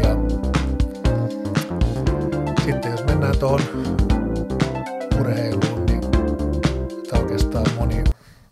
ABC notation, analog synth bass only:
X:1
M:4/4
L:1/16
Q:"Swing 16ths" 1/4=118
K:Aphr
V:1 name="Analog synth bass" clef=bass
A,,,3 C,, C,,2 z2 B,,2 z G,, z F,, B,,, C,, | D,,2 D,,2 C,,2 z2 F,, G,, z _E,, z C,, F,,, G,,, | A,,,3 C,, C,,2 z2 B,,2 z G,, z F,, B,,, C,, | D,,2 D,,2 C,,2 z2 F,, G,, z _E,, z C,, F,,, G,,, |]